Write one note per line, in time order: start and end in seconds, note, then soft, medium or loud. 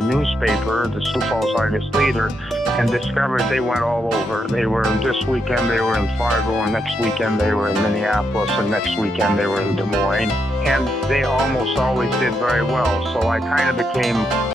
0.00 0.12 C4 soft
0.00 0.11 E4 medium
0.00 0.45 E5 loud
0.12 0.64 C2 medium
0.12 0.81 C3 medium
0.47 0.67 E3 medium
0.47 0.67 G3 medium
0.47 0.58 G3 medium
0.47 0.58 C4 medium
0.47 0.68 C4 loud
0.47 0.58 C4 medium
0.47 0.58 E4 medium
0.47 0.67 E4 loud
0.47 0.58 E4 medium
0.47 0.58 C5 medium
0.47 0.58 G5 loud
0.68 0.85 C4 soft
0.68 0.84 E4 medium
0.84 1.37 G1 medium
0.84 1.19 B2 medium
1.05 1.39 E5 loud
1.20 1.56 A2 medium
1.20 1.30 G3 medium
1.20 1.31 C4 medium
1.20 1.30 C4 medium
1.20 1.31 E4 medium
1.20 1.30 E4 medium
1.20 1.31 C5 loud
1.20 1.31 G5 loud
1.42 1.57 C5 loud
1.57 1.83 G1 medium
1.57 2.27 G2 medium
1.93 2.25 G1 medium
1.93 2.13 D3 medium
1.93 2.13 G3 medium
1.93 2.03 G3 medium
1.93 2.03 B3 medium
1.93 2.14 B3 medium
1.93 2.03 B3 medium
1.93 2.03 D4 medium
1.93 2.04 G4 medium
1.93 2.12 G4 loud
1.93 2.04 D5 loud
1.93 2.04 G5 loud
2.13 2.30 B3 medium
2.13 2.29 G4 medium
2.30 2.61 A1 medium
2.30 2.64 D3 medium
2.51 2.84 D5 loud
2.65 2.97 B1 medium
2.65 2.85 D3 medium
2.65 2.86 G3 medium
2.65 2.76 G3 medium
2.65 2.76 B3 medium
2.65 2.86 B3 medium
2.65 2.76 B3 medium
2.65 2.76 D4 medium
2.65 2.76 G4 medium
2.65 2.85 G4 medium
2.65 2.76 D5 medium
2.65 2.77 G5 loud
2.86 3.03 B3 medium
2.86 3.02 G4 medium
2.86 2.97 B4 loud
3.02 3.55 C2 medium
3.02 3.72 C3 medium
3.39 3.74 E3 medium
3.39 3.74 G3 loud
3.39 3.48 G3 medium
3.39 3.49 C4 medium
3.39 3.74 C4 medium
3.39 3.49 C4 medium
3.39 3.49 E4 loud
3.39 3.49 E4 medium
3.39 3.75 E4 loud
3.39 3.49 C5 medium
3.39 3.49 G5 loud
3.75 4.27 G1 medium
3.75 4.45 G2 medium
4.11 4.31 E3 medium
4.11 4.32 G3 medium
4.11 4.21 G3 medium
4.11 4.22 C4 medium
4.11 4.21 C4 medium
4.11 4.32 C4 medium
4.11 4.22 E4 medium
4.11 4.21 E4 medium
4.11 4.31 E4 loud
4.11 4.22 C5 loud
4.11 4.22 G5 medium
4.32 4.49 C4 medium
4.32 4.48 E4 medium
4.48 5.00 C2 loud
4.48 5.18 C3 medium
4.84 5.04 E3 medium
4.84 5.04 G3 medium
4.84 4.94 C4 medium
4.84 5.04 C4 loud
4.84 4.95 E4 medium
4.84 5.03 E4 medium
4.84 5.04 A4 medium
4.84 4.95 C5 medium
4.84 4.95 G5 loud
5.04 5.21 C4 soft
5.04 5.20 E4 medium
5.04 5.23 F#4 medium
5.21 5.73 G1 medium
5.21 5.91 G2 medium
5.21 5.41 G4 medium
5.42 5.59 C5 medium
5.57 5.77 E3 medium
5.57 5.77 G3 medium
5.57 5.67 C4 medium
5.57 5.77 C4 loud
5.57 5.67 E4 medium
5.57 5.76 E4 medium
5.57 5.67 C5 loud
5.57 5.79 E5 medium
5.57 5.68 G5 loud
5.78 5.94 C4 soft
5.78 5.93 E4 medium
5.78 5.96 G5 loud
5.93 6.46 C2 medium
5.93 6.63 C3 medium
5.93 6.14 E5 medium
6.15 6.32 F5 medium
6.30 6.65 E3 medium
6.30 6.65 G3 medium
6.30 6.40 C4 medium
6.30 6.66 C4 medium
6.30 6.40 E4 loud
6.30 6.66 E4 loud
6.30 6.40 C5 medium
6.30 6.50 G5 medium
6.30 6.41 G5 loud
6.50 6.68 G#5 loud
6.66 7.19 G1 medium
6.66 7.36 G2 medium
6.66 6.86 G5 medium
6.87 7.05 E5 loud
7.02 7.22 E3 medium
7.02 7.22 G3 medium
7.02 7.13 C4 medium
7.02 7.22 C4 medium
7.02 7.13 E4 loud
7.02 7.21 E4 medium
7.02 7.13 C5 loud
7.02 7.22 C5 medium
7.02 7.13 G5 loud
7.22 7.39 C4 soft
7.22 7.38 E4 medium
7.22 7.38 G4 medium
7.39 7.92 F2 medium
7.39 8.09 F2 medium
7.39 7.51 A4 medium
7.59 7.77 E5 loud
7.75 7.95 F3 medium
7.75 7.95 A3 medium
7.75 7.85 C4 medium
7.75 7.95 C4 loud
7.75 7.86 F4 loud
7.75 7.94 F4 loud
7.75 7.86 C5 loud
7.75 7.95 D5 medium
7.75 7.86 A5 loud
7.95 8.12 C4 medium
7.95 8.11 F4 medium
7.95 8.14 B4 medium
8.12 8.64 C2 medium
8.12 8.82 C3 medium
8.12 8.32 C5 loud
8.33 8.50 C#5 loud
8.48 8.67 F3 medium
8.48 8.68 A3 medium
8.48 8.58 C4 loud
8.48 8.68 C4 loud
8.48 8.58 F4 medium
8.48 8.67 F4 loud
8.48 8.58 C5 loud
8.48 8.68 D5 medium
8.48 8.59 A5 loud
8.68 8.85 C4 soft
8.68 8.84 F4 medium
8.68 8.86 E5 loud
8.84 9.54 F2 medium
8.84 9.37 F2 medium
8.84 9.04 F5 loud
9.04 9.21 A4 medium
9.20 9.40 F3 medium
9.20 9.40 A3 loud
9.20 9.31 C4 medium
9.20 9.40 C4 medium
9.20 9.31 F4 medium
9.20 9.39 F4 loud
9.20 9.42 C5 medium
9.20 9.31 C5 loud
9.20 9.31 A5 loud
9.40 9.57 C4 medium
9.40 9.56 F4 medium
9.40 9.58 F5 loud
9.56 9.88 A1 medium
9.56 9.92 A2 medium
9.56 9.76 E5 loud
9.77 9.94 G4 medium
9.92 10.24 B1 medium
9.92 10.28 B2 medium
9.92 10.03 C4 medium
9.92 10.03 F4 loud
9.92 10.14 C5 medium
9.92 10.04 C5 medium
9.92 10.04 A5 loud
10.12 10.32 F5 loud
10.29 10.82 C2 loud
10.29 10.99 C3 medium
10.29 10.86 G3 medium
10.29 10.50 E5 medium
10.51 10.67 C5 medium
10.65 11.01 E3 medium
10.65 11.01 G3 medium
10.65 10.76 C4 medium
10.65 11.01 C4 medium
10.65 10.76 E4 loud
10.65 11.02 E4 medium
10.65 11.02 E4 loud
10.65 10.76 C5 medium
10.65 10.85 D5 loud
10.65 10.77 G5 loud
10.86 11.36 G3 medium
10.86 11.03 B4 medium
11.02 11.55 G1 medium
11.02 11.72 G2 medium
11.02 11.38 E4 medium
11.02 11.22 C5 loud
11.22 11.73 G4 medium
11.22 11.40 B4 medium
11.38 11.58 E3 medium
11.38 11.59 G3 medium
11.38 11.49 C4 medium
11.38 11.59 C4 medium
11.38 11.92 E4 medium
11.38 11.49 E4 medium
11.38 11.58 E4 loud
11.38 11.59 A4 medium
11.38 11.49 C5 loud
11.38 11.50 G5 loud
11.59 11.74 G3 medium
11.59 11.76 C4 medium
11.59 11.75 E4 medium
11.59 11.77 G#4 medium
11.75 12.28 C2 medium
11.75 12.46 C3 loud
11.75 12.28 G3 medium
11.75 11.96 G4 medium
11.96 12.31 E4 medium
11.96 12.14 G#4 medium
12.12 12.31 E3 medium
12.12 12.32 G3 medium
12.12 12.69 C4 medium
12.12 12.22 C4 medium
12.12 12.32 C4 medium
12.12 12.22 E4 medium
12.12 12.31 E4 loud
12.12 12.33 A4 medium
12.12 12.22 C5 loud
12.12 12.22 G5 loud
12.32 12.49 C4 medium
12.32 12.48 E4 medium
12.32 12.82 E4 medium
12.32 13.18 C5 loud
12.49 12.80 D2 medium
12.49 12.84 A2 medium
12.49 12.84 G3 medium
12.69 13.58 C4 medium
12.85 13.16 E2 medium
12.85 13.20 G2 medium
12.85 13.21 G3 medium
12.85 12.95 C4 medium
12.85 12.95 E4 loud
12.85 12.95 C5 loud
12.85 12.95 G5 loud
13.05 13.22 E4 medium
13.21 13.73 F2 medium
13.21 13.91 F2 medium
13.21 13.74 A3 medium
13.42 13.78 F4 medium
13.57 13.77 F3 medium
13.57 13.77 A3 loud
13.57 13.68 C4 medium
13.57 14.53 C4 medium
13.57 13.78 C4 medium
13.57 13.68 F4 medium
13.57 13.77 F4 loud
13.57 13.68 C5 loud
13.57 13.68 A5 loud
13.78 13.94 C4 soft
13.78 13.94 F4 medium
13.78 14.28 F4 medium
13.94 14.46 C2 medium
13.94 14.53 C3 medium
13.94 14.03 G3 medium
14.03 14.30 A3 medium
14.15 14.53 G4 medium
14.15 14.32 D5 loud
14.30 14.53 F3 medium
14.30 14.53 A3 medium
14.30 14.40 C4 medium
14.30 14.53 C4 loud
14.30 14.41 F4 loud
14.30 14.53 F4 loud
14.30 14.41 C5 loud
14.30 14.52 F5 medium
14.30 14.41 A5 loud